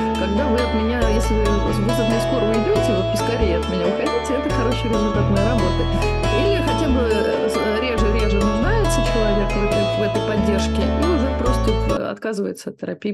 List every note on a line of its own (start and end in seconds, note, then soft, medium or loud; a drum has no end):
0.00 0.96 D2 loud
0.00 0.35 E3 medium
0.00 0.36 A3 medium
0.00 0.37 C#4 medium
0.00 0.37 E4 medium
0.00 0.14 A4 medium
0.15 0.57 A4 medium
0.36 0.78 D3 medium
0.36 0.79 A3 medium
0.36 0.80 C4 loud
0.36 0.80 F#4 medium
0.58 1.00 D4 medium
0.79 1.01 D3 soft
0.79 1.01 A3 soft
0.79 1.01 C4 medium
0.79 1.00 F#4 medium
1.01 1.63 A1 loud
1.01 1.22 A3 medium
1.01 1.23 C4 medium
1.01 1.23 F#4 medium
1.01 1.23 C#5 medium
1.23 1.45 A4 medium
1.23 muted steel-string acoustic guitar stroke medium
1.45 1.67 A3 medium
1.45 1.67 C#4 medium
1.45 1.66 E4 medium
1.45 1.87 C#5 medium
1.67 2.69 E1 medium
1.67 2.09 E3 medium
1.67 2.10 A3 medium
1.67 2.10 C#4 medium
1.67 2.11 E4 medium
1.89 2.09 E4 medium
2.10 2.53 B2 medium
2.10 2.52 E3 medium
2.10 2.53 G#3 medium
2.10 2.54 B3 medium
2.10 2.53 E4 medium
2.10 2.54 F#4 medium
2.54 2.75 E3 medium
2.54 2.75 G#3 soft
2.54 2.75 B3 soft
2.54 2.74 F#4 medium
2.54 2.75 G#4 medium
2.75 3.37 A1 loud
2.75 2.96 E3 medium
2.75 2.97 G#3 medium
2.75 2.97 B3 medium
2.75 3.18 E4 medium
2.75 2.96 F#4 medium
2.97 muted steel-string acoustic guitar stroke medium
3.19 3.40 A3 medium
3.19 3.41 C#4 medium
3.19 3.40 E4 medium
3.19 3.61 A4 medium
3.40 4.43 D2 medium
3.40 3.83 E3 medium
3.40 3.83 A3 medium
3.40 3.84 C#4 medium
3.40 3.84 E4 medium
3.63 4.05 A4 medium
3.84 4.26 D3 medium
3.84 4.27 A3 medium
3.84 4.27 C4 medium
3.84 4.28 F#4 medium
4.06 4.48 D4 medium
4.27 4.48 D3 medium
4.27 4.49 A3 medium
4.27 4.49 C4 soft
4.27 4.48 F#4 medium
4.49 4.90 A1 loud
4.49 4.70 A3 medium
4.49 4.71 C4 medium
4.49 4.70 F#4 medium
4.49 4.71 C#5 medium
4.71 4.93 A4 medium
4.71 muted steel-string acoustic guitar stroke medium
4.93 5.13 F#1 medium
4.93 5.14 A3 medium
4.93 5.14 C#4 medium
4.93 5.14 E4 medium
4.93 5.35 C#5 medium
5.14 6.17 E1 loud
5.14 5.57 E3 medium
5.14 5.57 A3 medium
5.14 5.58 C#4 medium
5.14 5.58 E4 medium
5.36 5.57 E4 medium
5.58 6.01 B2 medium
5.58 6.00 E3 medium
5.58 6.01 G#3 medium
5.58 6.01 B3 medium
5.58 6.00 E4 medium
5.58 6.02 F#4 medium
6.01 6.22 E3 soft
6.01 6.23 G#3 medium
6.01 6.22 B3 medium
6.01 6.21 F#4 medium
6.01 6.23 G#4 medium
6.23 6.85 A1 loud
6.23 6.44 E3 medium
6.23 6.45 G#3 medium
6.23 6.44 B3 medium
6.23 6.66 E4 medium
6.23 6.44 F#4 medium
6.45 muted steel-string acoustic guitar stroke medium
6.67 6.88 A3 medium
6.67 6.88 C#4 medium
6.67 6.88 E4 medium
6.67 7.09 A4 medium
6.88 7.91 D2 medium
6.88 7.31 E3 medium
6.88 7.31 A3 medium
6.88 7.32 C#4 medium
6.88 7.32 E4 medium
7.10 7.53 A4 medium
7.31 7.74 D3 medium
7.31 7.75 A3 medium
7.31 7.75 C4 medium
7.31 7.75 F#4 medium
7.54 7.96 D4 medium
7.76 7.97 D3 soft
7.76 7.97 A3 medium
7.76 7.97 C4 medium
7.76 7.96 F#4 medium
7.97 8.38 A1 loud
7.97 8.18 A3 medium
7.97 8.19 C4 medium
7.97 8.18 F#4 medium
7.97 8.19 C#5 medium
8.19 8.40 A4 medium
8.19 muted steel-string acoustic guitar stroke medium
8.40 8.61 F#1 medium
8.40 8.62 A3 medium
8.40 8.62 C#4 medium
8.40 8.62 E4 medium
8.40 8.83 C#5 medium
8.62 9.65 E1 medium
8.62 9.05 E3 medium
8.62 9.06 A3 medium
8.62 9.06 C#4 medium
8.62 9.06 E4 medium
8.84 9.05 E4 medium
9.05 9.48 B2 medium
9.05 9.48 E3 medium
9.05 9.48 G#3 medium
9.05 9.49 B3 medium
9.05 9.48 E4 medium
9.05 9.49 F#4 medium
9.49 9.70 E3 soft
9.49 9.71 G#3 medium
9.49 9.70 B3 medium
9.49 9.70 F#4 medium
9.49 9.71 G#4 medium
9.71 10.33 A1 medium
9.71 9.92 E3 medium
9.71 9.93 G#3 medium
9.71 9.93 B3 medium
9.71 10.14 E4 medium
9.71 9.92 F#4 medium
9.93 muted steel-string acoustic guitar stroke medium
10.14 10.36 A3 medium
10.14 10.36 C#4 medium
10.14 10.36 E4 medium
10.14 10.57 A4 medium
10.36 11.40 D2 loud
10.36 10.79 E3 medium
10.36 10.79 A3 medium
10.36 10.80 C#4 medium
10.36 10.80 E4 medium
10.58 11.01 A4 medium
10.80 11.22 D3 medium
10.80 11.23 A3 medium
10.80 11.23 C4 medium
10.80 11.24 F#4 medium
11.02 11.45 D4 medium
11.23 11.45 D3 soft
11.23 11.45 A3 soft
11.23 11.45 C4 medium
11.23 11.44 F#4 medium
11.45 11.87 A1 medium
11.45 11.66 A3 medium
11.45 11.67 C4 medium
11.45 11.66 F#4 medium
11.45 11.67 C#5 medium
11.67 11.89 A4 medium
11.67 muted steel-string acoustic guitar stroke medium
11.88 11.97 F#1 medium
11.88 11.97 A3 medium
11.88 11.97 C#4 medium
11.88 11.97 E4 medium
11.88 11.97 C#5 medium